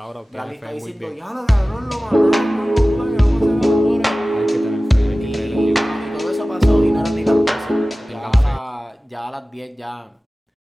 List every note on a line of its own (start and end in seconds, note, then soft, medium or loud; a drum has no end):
1.49 kick loud
1.49 closed hi-hat medium
1.91 closed hi-hat medium
2.11 3.35 A3 medium
2.11 3.36 C#4 medium
2.11 3.36 E4 medium
2.11 3.37 G#4 loud
2.33 clap loud
2.33 closed hi-hat medium
2.76 kick medium
2.76 closed hi-hat medium
3.19 kick loud
3.19 closed hi-hat medium
3.40 3.57 A3 medium
3.40 3.57 C#4 medium
3.40 3.58 E4 medium
3.40 3.58 G#4 medium
3.61 5.50 A3 medium
3.61 5.50 C#4 medium
3.61 5.50 E4 medium
3.61 5.51 G#4 loud
3.61 closed hi-hat medium
4.05 clap loud
4.05 closed hi-hat medium
4.49 closed hi-hat medium
4.91 kick loud
4.91 closed hi-hat medium
5.34 closed hi-hat medium
5.54 6.57 A3 medium
5.54 6.57 C#4 medium
5.54 6.58 E4 medium
5.54 6.58 G#4 medium
5.76 clap loud
5.76 closed hi-hat medium
6.19 closed hi-hat medium
6.61 7.21 A3 loud
6.61 7.21 C#4 medium
6.61 7.22 E4 medium
6.61 7.22 G#4 loud
6.61 kick loud
6.61 closed hi-hat medium
7.05 closed hi-hat medium
7.26 7.38 A3 medium
7.26 7.38 C#4 medium
7.26 7.38 E4 medium
7.26 7.39 G#4 loud
7.26 closed hi-hat soft
7.48 clap loud
7.48 closed hi-hat medium
7.69 7.81 A3 medium
7.69 7.81 C#4 medium
7.69 7.81 E4 medium
7.69 7.82 G#4 medium
7.91 closed hi-hat medium
8.33 kick loud
8.33 closed hi-hat medium